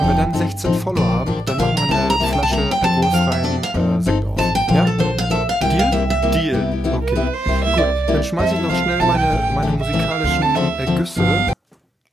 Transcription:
Already playing: steel-string acoustic guitar G5
0.02 upright bass F1, steel-string acoustic guitar F3 C4 D#4 A4
0.33 upright bass G1, steel-string acoustic guitar F3 C4 D#4 A4
0.64 upright bass A1, steel-string acoustic guitar F3 C4 D#4 A4
0.95 upright bass A#1, steel-string acoustic guitar D3 F3 A#3 D4 G4 D5
1.26 upright bass A1, steel-string acoustic guitar D3 F3 A#3 D4 G4
1.47 steel-string acoustic guitar E5
1.58 upright bass A#1, steel-string acoustic guitar D3 F3 A#3 D4 G4 F5
1.77 steel-string acoustic guitar A#5
1.89 upright bass C2, steel-string acoustic guitar C3 G3 A#3 E4 G4 A5
2.10 steel-string acoustic guitar A#5
2.20 steel-string acoustic guitar C3 G3 A#3 E4 G4 A5
2.33 steel-string acoustic guitar G5
2.43 steel-string acoustic guitar A5
2.50 steel-string acoustic guitar C3 G3 A#3 E4 G4 A#5
2.71 steel-string acoustic guitar G5
2.81 upright bass F2, steel-string acoustic guitar F3 C4 D4 A4 A5
3.02 steel-string acoustic guitar G5
3.12 steel-string acoustic guitar F3 C4 D4 A4 F5
3.32 steel-string acoustic guitar E5
3.43 steel-string acoustic guitar F3 C4 D4 A4 D5
3.63 steel-string acoustic guitar F5
3.74 upright bass F2, steel-string acoustic guitar F3 C4 D#4 A4
4.06 upright bass G1, steel-string acoustic guitar F3 C4 D#4 A4
4.36 upright bass A1, steel-string acoustic guitar F3 C4 D#4 A4 A5
4.55 steel-string acoustic guitar G5
4.68 upright bass A#1, steel-string acoustic guitar D3 F3 A#3 D4 A4 F5
4.87 steel-string acoustic guitar A4
4.98 steel-string acoustic guitar D3 F3 A#3 D4 A4 C5
5.18 steel-string acoustic guitar F5
5.30 steel-string acoustic guitar D3 F3 A#3 D4 A4 E5
5.49 steel-string acoustic guitar F5
5.61 upright bass C2, steel-string acoustic guitar C3 G3 A#3 E4 G4 G5
5.79 steel-string acoustic guitar F5
5.91 steel-string acoustic guitar C3 G3 A#3 E4 G4 E5
6.10 steel-string acoustic guitar E5
6.22 steel-string acoustic guitar C3 G3 A#3 E4 G4
6.53 upright bass C2, steel-string acoustic guitar C3 G3 B3 E4 G4
6.71 steel-string acoustic guitar B3 E4 G4
6.84 steel-string acoustic guitar C3 G3 B3 E4 G4
7.02 violin B4
7.15 steel-string acoustic guitar C3 G3 B3 E4 G4
7.34 violin C5
7.46 upright bass C2, steel-string acoustic guitar C3 G3 A#3 E4 G4
7.64 steel-string acoustic guitar A#3 E4 G4, violin E5
7.77 steel-string acoustic guitar C3 G3 A#3 E4 G4, violin D5
8.08 steel-string acoustic guitar C3 G3 A#3 E4 G4
8.39 upright bass F2, steel-string acoustic guitar F3 C4 E4 A4, violin E5
8.56 steel-string acoustic guitar C4 E4 A4
8.69 upright bass C2, steel-string acoustic guitar F3 C4 E4 A4, violin F5
8.99 upright bass B1, steel-string acoustic guitar F3 C4 E4 A4, violin A5
9.18 violin G5
9.31 upright bass A1, steel-string acoustic guitar C#3 E3 A3 C#4 G4
9.49 steel-string acoustic guitar A3 C#4 G4
9.62 steel-string acoustic guitar C#3 E3 A3 C#4 G4
9.80 violin E5
9.93 steel-string acoustic guitar C#3 E3 A3 C#4 G4
10.11 violin F5
10.24 upright bass D2, steel-string acoustic guitar D3 F3 C4 D4 A4
10.42 steel-string acoustic guitar C4 D4 A4, violin A5
10.55 steel-string acoustic guitar D3 F3 C4 D4 A4, violin E5
10.86 steel-string acoustic guitar D3 F3 C4 D4 A4
11.16 upright bass G1, steel-string acoustic guitar D3 F3 B3 D4 G4, violin F5
11.35 steel-string acoustic guitar B3 D4 G4
11.47 upright bass A1, steel-string acoustic guitar D3 F3 B3 D4 G4, violin G5

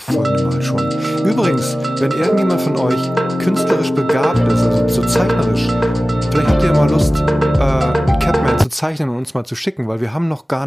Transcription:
0.08 synth keys C3 C4 D#4, analog synth pad C3 D#3 A#3 D5, shaker
0.14 synth keys A#4 D5
0.25 high agogo, shaker
0.38 shaker
0.51 shaker
0.64 shaker
0.78 high agogo, shaker
0.91 shaker
1.04 high agogo, shaker
1.17 shaker
1.31 shaker
1.43 synth keys C3 C4 D#4 A#4 C5, high agogo, shaker
1.58 shaker
1.70 shaker
1.84 high agogo, shaker
1.97 shaker
2.11 high agogo, shaker
2.21 analog synth pad C3 F3 D#4 A4, synth keys F3 C4 G4, shaker
2.26 synth keys A4 D#5
2.37 high agogo, shaker
2.50 shaker
2.64 shaker
2.77 shaker
2.91 high agogo, shaker
3.03 shaker
3.17 cross-stick, high agogo, shaker
3.30 shaker
3.44 shaker
3.55 synth keys F3 C4 G4 G#4 D#5, high agogo, shaker
3.64 synth keys A4
3.70 cross-stick, shaker
3.83 shaker
3.97 high agogo, shaker
4.09 cross-stick, shaker
4.23 cross-stick, high agogo, shaker
4.33 fingered electric bass A#1, synth keys A#2 A#3 A4, analog synth pad C3 A#3 D4, shaker
4.39 synth keys C5 D5
4.50 high agogo, shaker
4.62 shaker
4.76 shaker
4.89 shaker
5.03 high agogo, shaker
5.16 cross-stick, shaker
5.29 cross-stick, high agogo, shaker
5.42 shaker
5.56 shaker
5.69 high agogo, shaker
5.82 cross-stick, shaker
5.95 shaker
6.09 high agogo, shaker
6.22 shaker
6.35 high agogo, shaker
6.45 fingered electric bass D2, synth keys D3 A3 F4, analog synth pad F3, kick, shaker
6.51 synth keys C5 D5
6.62 high agogo, shaker
6.75 shaker
6.88 shaker
7.01 kick, shaker
7.15 high agogo, shaker
7.28 cross-stick, shaker
7.41 cross-stick, high agogo, shaker
7.55 kick, shaker
7.69 shaker
7.81 synth keys F5, high agogo, shaker
7.95 cross-stick, shaker
8.08 synth keys G5, kick, shaker
8.21 high agogo, shaker
8.34 synth keys A5, cross-stick, shaker
8.48 cross-stick, high agogo, shaker
8.61 log drum bass C2, kick, shaker

